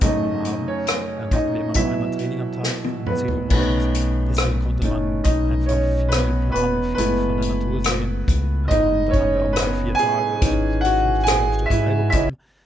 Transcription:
0.01 1.28 F#2 soft
0.01 1.28 C#3 soft
0.01 1.29 A3 soft
0.01 0.64 D#4 medium
0.01 0.69 D#5 medium
0.01 kick medium
0.01 closed hi-hat medium
0.45 closed hi-hat medium
0.68 1.29 C#4 soft
0.68 1.35 C#5 medium
0.87 cross-stick medium
0.87 closed hi-hat medium
1.31 1.73 D#4 soft
1.31 1.73 D#5 medium
1.31 kick medium
1.31 closed hi-hat soft
1.74 2.34 B2 soft
1.74 2.34 E3 soft
1.74 2.34 F#3 soft
1.74 3.04 E4 medium
1.74 3.04 E5 medium
1.74 kick medium
1.74 closed hi-hat medium
2.19 closed hi-hat soft
2.63 snare soft
2.84 high tom soft
3.06 3.49 B3 soft
3.06 3.50 B4 medium
3.06 mid tom medium
3.28 floor tom medium
3.50 4.78 B1 loud
3.50 4.79 A3 soft
3.50 5.23 B3 soft
3.50 4.79 C#4 soft
3.50 4.79 D#4 soft
3.50 5.31 B4 medium
3.50 kick medium
3.50 crash medium
3.95 closed hi-hat medium
4.36 cross-stick medium
4.36 closed hi-hat medium
4.82 5.23 F#1 medium
4.82 5.22 A3 soft
4.82 5.22 C#4 soft
4.82 5.22 D#4 soft
4.82 kick medium
4.82 closed hi-hat medium
5.24 6.51 B1 loud
5.24 5.67 D#4 medium
5.24 5.70 D#5 medium
5.24 kick medium
5.24 closed hi-hat medium
5.66 6.10 C#4 soft
5.66 6.08 C#5 medium
5.66 closed hi-hat soft
6.09 6.52 B3 soft
6.09 6.50 B4 medium
6.09 cross-stick medium
6.09 closed hi-hat medium
6.52 6.95 E1 medium
6.52 6.96 B3 medium
6.52 6.93 B4 medium
6.52 closed hi-hat medium
6.95 8.24 F#1 loud
6.95 7.55 G#3 soft
6.95 7.56 A3 soft
6.95 7.56 E4 medium
6.95 8.65 B4 medium
6.95 closed hi-hat medium
6.99 8.67 B3 medium
7.42 closed hi-hat medium
7.84 cross-stick medium
7.84 closed hi-hat medium
8.28 8.68 C#2 medium
8.28 kick medium
8.28 closed hi-hat soft
8.68 9.95 F#1 loud
8.68 9.09 D#5 medium
8.68 kick medium
8.68 closed hi-hat medium
8.72 9.11 D#4 medium
9.11 9.56 C#5 medium
9.11 kick medium
9.11 closed hi-hat soft
9.15 9.54 C#4 medium
9.53 9.94 B4 medium
9.53 cross-stick loud
9.53 closed hi-hat medium
9.57 9.97 B3 medium
9.95 10.85 G#5 loud
9.95 closed hi-hat soft
9.99 10.81 G#4 medium
10.41 11.67 G#1 loud
10.41 10.98 E3 medium
10.41 10.99 C#4 soft
10.41 10.99 D#4 medium
10.41 kick loud
10.41 closed hi-hat medium
10.81 11.27 F#5 medium
10.81 closed hi-hat medium
10.86 11.25 F#4 medium
11.24 11.70 G#5 loud
11.24 closed hi-hat medium
11.28 11.68 G#4 medium
11.28 cross-stick medium
11.66 12.09 E5 medium
11.70 12.10 G#2 medium
11.70 12.11 E4 medium
11.70 kick medium
11.70 closed hi-hat medium
12.10 12.30 G#1 loud
12.10 12.30 E3 soft
12.10 12.30 C#4 soft
12.10 12.30 E4 medium
12.10 12.30 D#5 medium
12.10 12.30 E5 medium
12.10 kick medium
12.10 closed hi-hat medium

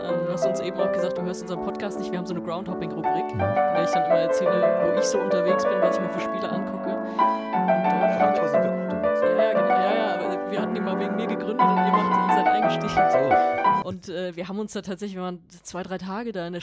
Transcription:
0.09 0.42 E2 soft
0.09 0.43 C5 medium
0.42 0.76 G3 soft
0.42 0.76 C4 soft
0.42 0.77 G4 soft
0.42 0.79 E5 medium
0.79 1.14 G3 soft
0.79 1.14 C4 soft
0.79 1.14 G4 soft
0.79 0.98 D5 medium
0.98 1.17 C5 medium
1.16 1.54 D2 soft
1.16 3.04 A4 medium
1.55 1.90 A3 soft
1.55 1.90 D4 soft
1.55 1.90 F#4 soft
1.94 2.27 A3 soft
1.94 2.27 D4 soft
1.94 2.27 F#4 soft
2.30 2.66 A2 soft
2.67 3.01 A3 soft
2.67 3.01 D4 soft
2.67 3.01 F#4 soft
3.04 3.38 A3 soft
3.04 3.38 D4 soft
3.04 3.39 F#4 soft
3.04 3.40 F#5 medium
3.04 3.41 A5 medium
3.39 3.76 G1 soft
3.39 3.76 G2 soft
3.39 3.55 D5 medium
3.39 3.58 G5 medium
3.56 3.74 D5 medium
3.56 3.76 F#5 medium
3.75 4.08 B3 soft
3.75 4.08 D4 soft
3.75 3.93 D5 medium
3.75 3.94 G5 medium
3.93 4.11 D5 medium
3.93 4.12 F#5 medium
4.10 4.43 B3 soft
4.10 4.43 D4 soft
4.10 4.27 C5 medium
4.10 4.29 E5 medium
4.29 4.46 A4 medium
4.29 4.46 C5 medium
4.46 4.80 D1 soft
4.46 4.80 D2 medium
4.46 4.62 B4 medium
4.46 4.63 D5 medium
4.62 4.80 C5 medium
4.62 4.80 E5 medium
4.80 5.12 B3 soft
4.80 5.12 D4 soft
4.80 4.97 B4 medium
4.80 4.98 D5 medium
4.97 5.14 A4 medium
4.97 5.15 C5 medium
5.14 5.46 B3 soft
5.14 5.46 D4 soft
5.14 5.31 G4 medium
5.14 5.30 B4 medium
5.30 5.48 B4 medium
5.30 5.49 D5 medium
5.48 5.82 G1 medium
5.48 5.82 G2 medium
5.48 5.65 A4 medium
5.48 5.66 C#5 medium
5.65 5.82 B4 medium
5.65 5.82 D5 medium
5.82 6.13 A3 soft
5.82 6.14 C#4 soft
5.82 6.14 E4 medium
5.82 7.15 C#5 medium
5.82 7.19 E5 medium
6.17 6.48 A3 soft
6.17 6.48 C#4 soft
6.17 6.48 E4 soft
6.51 6.84 G1 soft
6.51 6.84 G2 medium
6.85 7.16 A3 soft
6.85 7.16 C#4 soft
6.85 7.17 E4 soft
7.19 7.50 A3 soft
7.19 7.50 C#4 soft
7.19 7.50 E4 soft
7.19 7.51 G5 medium
7.19 7.53 B5 loud
7.53 7.86 F#1 soft
7.53 7.86 F#2 medium
7.53 7.69 F#5 medium
7.53 7.69 A5 medium
7.68 7.85 E5 medium
7.68 7.86 G5 loud
7.84 8.17 A3 soft
7.84 8.17 D4 soft
7.84 8.02 F#5 medium
7.84 8.03 A5 loud
8.01 8.19 E5 medium
8.01 8.20 G5 loud
8.20 8.51 A3 medium
8.20 8.51 D4 medium
8.20 8.35 D5 medium
8.20 8.38 F#5 loud
8.36 8.53 B4 medium
8.36 8.54 D5 medium
8.54 8.88 F#1 soft
8.54 8.88 F#2 medium
8.54 9.03 C5 medium
8.54 9.06 E5 medium
8.88 9.20 A3 soft
8.88 9.20 D4 soft
9.03 9.22 B4 medium
9.03 9.22 D5 medium
9.22 9.53 A3 medium
9.22 9.53 D4 medium
9.22 9.39 A4 medium
9.22 9.38 C5 loud
9.39 9.55 C5 medium
9.39 9.56 E5 loud
9.55 9.88 G1 medium
9.55 9.88 G2 medium
9.55 9.71 B4 medium
9.55 9.69 D5 loud
9.70 9.87 D5 medium
9.70 9.88 F#5 loud
9.88 10.21 B3 soft
9.88 10.21 D4 medium
9.88 10.21 G4 soft
9.88 11.23 D5 medium
9.88 11.26 G5 medium
10.23 10.55 B3 medium
10.23 10.55 D4 medium
10.23 10.55 G4 medium
10.56 10.90 D1 medium
10.56 10.90 D2 medium
10.90 11.23 B3 medium
10.90 11.23 D4 medium
10.90 11.24 G4 medium
11.26 11.57 B3 medium
11.26 11.57 D4 soft
11.26 11.57 G4 medium
11.59 11.93 F#1 medium
11.59 11.93 F#2 medium
11.59 11.76 F#5 medium
11.59 11.77 B5 loud
11.77 11.93 F#5 medium
11.77 11.94 A5 loud
11.93 12.26 B3 medium
11.93 12.26 D#4 medium
11.93 12.26 A4 medium
11.93 12.11 A5 medium
11.93 12.11 C6 loud
12.11 12.28 G5 medium
12.11 12.29 B5 loud
12.29 12.60 B3 medium
12.29 12.61 D#4 medium
12.29 12.61 A4 medium
12.29 12.44 F#5 medium
12.29 12.46 A5 loud
12.46 12.62 D#5 medium
12.46 12.63 F#5 loud
12.62 12.96 E1 medium
12.62 12.96 E2 medium
12.62 12.95 E5 medium
12.62 12.96 G5 loud
12.97 13.30 B3 medium
12.97 13.30 E4 medium
12.97 13.30 G4 medium
12.97 13.14 D5 medium
12.97 13.15 F#5 loud
13.13 13.31 C5 medium
13.13 13.32 E5 loud
13.31 13.64 B3 medium
13.31 13.64 E4 medium
13.31 13.64 G4 medium
13.31 13.57 D5 medium
13.31 13.58 F#5 loud
13.58 13.64 G5 loud
13.64 13.82 C1 medium
13.64 13.82 C2 medium
13.64 13.82 G5 loud
13.64 13.82 B5 loud

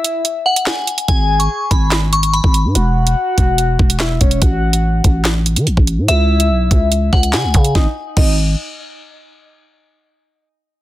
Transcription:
0.00 0.21 E5 loud
0.00 0.42 E5 loud
0.04 closed hi-hat medium
0.25 closed hi-hat medium
0.46 0.62 F#5 loud
0.56 closed hi-hat medium
0.66 1.06 G#5 medium
0.66 snare loud
0.66 clap medium
0.87 closed hi-hat medium
0.98 closed hi-hat medium
1.08 1.48 G#1 loud
1.08 1.88 G#5 loud
1.08 1.38 G#5 loud
1.08 kick loud
1.08 closed hi-hat medium
1.39 1.69 C#6 medium
1.39 closed hi-hat medium
1.71 2.41 G#1 loud
1.71 1.87 B5 medium
1.71 kick medium
1.71 closed hi-hat medium
1.91 snare loud
1.91 clap loud
2.13 2.29 C#6 medium
2.13 closed hi-hat medium
2.23 closed hi-hat medium
2.33 2.50 B5 medium
2.33 closed hi-hat soft
2.44 2.66 G#1 loud
2.44 kick medium
2.54 closed hi-hat medium
2.65 2.75 G#2 loud
2.75 3.15 E1 loud
2.75 3.96 F#5 loud
2.75 closed hi-hat medium
3.07 closed hi-hat medium
3.38 3.78 E1 loud
3.38 kick medium
3.38 closed hi-hat medium
3.58 closed hi-hat medium
3.79 4.19 E1 loud
3.79 kick loud
3.90 closed hi-hat medium
4.00 4.20 E5 medium
4.00 snare loud
4.00 clap medium
4.21 4.41 E1 loud
4.21 4.41 C#5 medium
4.21 kick medium
4.21 closed hi-hat medium
4.31 closed hi-hat medium
4.42 5.02 A1 loud
4.42 5.21 F#5 loud
4.42 kick loud
4.42 closed hi-hat medium
4.73 closed hi-hat medium
5.04 5.58 A1 loud
5.04 kick loud
5.04 closed hi-hat medium
5.25 snare loud
5.25 clap medium
5.46 closed hi-hat medium
5.56 5.68 E3 loud
5.56 closed hi-hat medium
5.67 5.77 A1 loud
5.67 closed hi-hat medium
5.77 6.00 A1 loud
5.77 kick medium
5.87 closed hi-hat medium
5.98 6.08 A2 loud
6.08 6.52 C#2 loud
6.08 7.09 E5 loud
6.08 6.88 E5 loud
6.08 closed hi-hat medium
6.40 closed hi-hat medium
6.50 6.70 B1 loud
6.71 7.11 C#2 loud
6.71 kick loud
6.71 closed hi-hat medium
6.92 closed hi-hat medium
7.13 7.35 C#2 loud
7.13 7.29 F#5 loud
7.13 kick loud
7.23 closed hi-hat medium
7.33 7.45 C#3 loud
7.33 7.73 G#5 medium
7.33 snare loud
7.33 clap medium
7.44 7.54 C#2 loud
7.54 7.74 C#3 loud
7.54 kick medium
7.54 closed hi-hat medium
7.64 closed hi-hat medium
7.75 7.87 G#1 loud
7.75 7.87 D#5 medium
7.75 kick loud
7.75 snare medium
8.17 8.56 G#1 loud
8.17 8.36 D#5 medium
8.17 kick loud
8.17 crash medium

